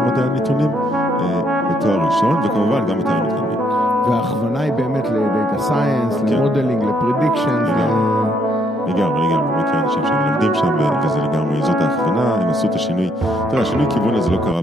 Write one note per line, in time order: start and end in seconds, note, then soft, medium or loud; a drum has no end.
0.00 0.18 A2 medium
0.00 0.17 F#3 soft
0.00 0.18 A3 soft
0.00 0.24 C#4 medium
0.00 0.18 E4 soft
0.19 0.33 F#3 soft
0.19 0.33 A3 soft
0.19 0.34 E4 soft
0.37 0.72 A2 medium
0.37 0.75 A3 medium
0.55 0.71 E3 soft
0.55 0.71 A3 soft
0.55 0.72 C#4 soft
0.73 1.01 E3 soft
0.73 1.01 A3 soft
0.73 0.91 B3 medium
0.73 1.02 C#4 medium
0.91 1.25 E2 medium
0.91 1.11 C#4 medium
1.08 1.24 E3 soft
1.08 1.24 A3 soft
1.08 1.28 B3 medium
1.08 1.25 C#4 medium
1.26 1.55 E3 soft
1.26 1.55 A3 soft
1.26 1.46 A3 medium
1.26 1.55 C#4 medium
1.44 1.79 E2 medium
1.44 1.62 C#4 loud
1.62 1.78 E3 soft
1.62 1.79 A3 soft
1.62 1.79 C#4 medium
1.80 2.09 E3 soft
1.80 2.09 A3 soft
1.80 2.09 C#4 medium
1.80 1.98 D4 medium
1.96 2.32 E2 medium
1.96 2.32 E4 loud
2.16 2.32 E3 soft
2.16 2.32 A3 soft
2.16 2.33 C#4 medium
2.33 2.48 E3 soft
2.33 2.48 A3 soft
2.33 2.53 C#4 medium
2.33 2.49 C#4 medium
2.51 2.87 A2 medium
2.51 2.87 A3 loud
2.69 2.86 F#3 soft
2.69 2.86 A3 soft
2.69 2.86 E4 medium
2.87 3.16 F#3 soft
2.87 3.16 A3 soft
2.87 3.16 E4 medium
3.04 3.40 A2 medium
3.04 3.23 C#4 loud
3.22 3.39 F#3 soft
3.22 3.39 A3 medium
3.22 3.39 A3 soft
3.22 3.40 E4 medium
3.40 3.55 F#3 soft
3.40 3.57 A3 medium
3.40 3.55 A3 soft
3.40 3.56 E4 medium
3.58 3.94 A2 medium
3.58 4.26 B3 medium
3.77 3.93 A3 soft
3.77 3.93 B3 soft
3.77 3.94 C#4 medium
3.95 4.23 A3 soft
3.95 4.23 B3 soft
3.95 4.24 C#4 medium
4.13 4.47 E2 medium
4.30 4.47 A3 soft
4.30 4.48 B3 soft
4.30 4.48 C#4 medium
4.49 4.63 A3 soft
4.49 4.63 B3 soft
4.49 4.64 C#4 soft
4.67 5.71 E2 medium
4.67 4.79 A3 medium
4.78 4.92 B3 medium
4.90 5.02 A3 medium
5.03 5.18 A3 soft
5.03 5.19 B3 soft
5.03 5.22 D4 medium
5.03 5.19 E4 medium
5.20 5.55 A3 soft
5.20 5.55 B3 soft
5.20 5.58 C#4 medium
5.20 5.55 E4 medium
5.57 5.73 A3 soft
5.57 5.76 B3 medium
5.57 5.74 B3 soft
5.57 5.74 E4 soft
5.74 6.78 A2 medium
5.74 6.11 A3 medium
6.09 6.19 G#3 medium
6.09 6.44 A3 soft
6.09 6.27 B3 soft
6.09 6.27 C#4 medium
6.20 6.29 A3 medium
6.28 6.62 E3 soft
6.28 6.63 G#3 medium
6.28 6.62 B3 soft
6.28 6.63 C#4 medium
6.63 6.82 A3 medium
6.63 6.81 A3 soft
6.63 6.81 B3 soft
6.63 6.81 C#4 medium
6.81 7.85 E2 medium
6.81 7.17 B3 medium
7.16 7.33 A3 medium
7.16 7.33 B3 soft
7.16 7.36 E4 medium
7.16 7.34 E4 medium
7.34 7.68 A3 soft
7.34 7.69 B3 soft
7.34 7.70 D4 loud
7.34 7.69 E4 medium
7.69 7.87 A3 soft
7.69 7.87 B3 soft
7.69 7.88 C#4 medium
7.69 7.88 E4 soft
7.87 8.91 A2 medium
7.87 8.25 B3 loud
8.23 8.40 A3 medium
8.23 8.40 A3 soft
8.23 8.40 B3 soft
8.23 8.40 C#4 medium
8.41 8.72 A3 medium
8.41 8.75 A3 soft
8.41 8.76 B3 soft
8.41 8.76 C#4 medium
8.72 8.78 A3 medium
8.77 8.94 A3 soft
8.77 8.87 B3 medium
8.77 8.94 B3 soft
8.77 8.95 C#4 soft
8.87 8.97 C#4 medium
8.94 9.98 E2 medium
8.94 9.32 B3 medium
9.30 9.47 A3 soft
9.30 9.47 B3 soft
9.30 9.43 E4 medium
9.30 9.47 E4 medium
9.41 9.50 D4 medium
9.48 9.83 A3 soft
9.48 9.83 B3 soft
9.48 9.85 C#4 loud
9.48 9.83 E4 medium
9.83 10.01 A3 soft
9.83 10.01 B3 medium
9.83 10.01 B3 soft
9.83 10.02 E4 soft
10.02 11.05 A2 medium
10.02 10.38 C#4 loud
10.37 10.54 A3 medium
10.37 10.54 B3 soft
10.37 10.54 C#4 medium
10.37 10.56 F#4 medium
10.54 10.89 A3 soft
10.54 10.90 B3 soft
10.54 10.90 C#4 medium
10.54 10.68 E4 loud
10.67 10.79 F#4 medium
10.78 10.92 E4 loud
10.90 11.08 A3 soft
10.90 11.08 B3 soft
10.90 11.10 C#4 medium
10.90 11.08 C#4 soft
11.08 12.12 E2 medium
11.08 11.44 A3 medium
11.45 11.61 A3 soft
11.45 11.61 B3 soft
11.45 11.61 E4 medium
11.61 11.96 A3 soft
11.61 11.96 B3 soft
11.61 11.94 C#4 loud
11.61 11.97 E4 medium
11.97 12.14 A3 soft
11.97 12.13 B3 medium
11.97 12.15 B3 soft
11.97 12.15 E4 soft
12.15 13.18 A2 medium
12.15 13.00 A3 medium
12.50 12.66 A3 soft
12.50 12.67 B3 soft
12.50 12.68 C#4 medium
12.68 13.02 A3 soft
12.68 13.02 B3 soft
12.68 13.03 C#4 medium
13.04 13.21 A3 soft
13.04 13.21 B3 soft
13.04 13.21 C#4 soft
13.21 14.25 E2 medium
13.21 13.60 A2 medium
13.21 bodhran medium
13.39 bodhran soft
13.57 13.77 D3 medium
13.57 13.73 A3 soft
13.57 13.74 B3 soft
13.57 13.74 E4 medium
13.57 bodhran medium
13.74 14.12 C#3 medium
13.74 14.08 A3 soft
13.74 14.09 B3 soft
13.74 14.09 E4 medium
13.74 bodhran medium
14.10 14.28 B2 medium
14.10 14.27 A3 soft
14.10 14.27 B3 soft
14.10 14.27 E4 medium
14.28 14.52 A2 medium
14.28 14.52 B2 medium
14.28 bodhran medium
14.46 bodhran soft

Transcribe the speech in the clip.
מדעי הנתונים אה, בתואר ראשון, וכמובן גם בתארים מתקדמים. וההכוונה היא באמת ל data science, ל modeling, ל predictions. כן. לגמרי. לגמרי, לגמרי, אני מכיר אנשים שמלמדים שם וזה לגמרי, זאת ההכוונה, הם עשו את השינוי, תראה, השינוי כיוון הזה לא קרה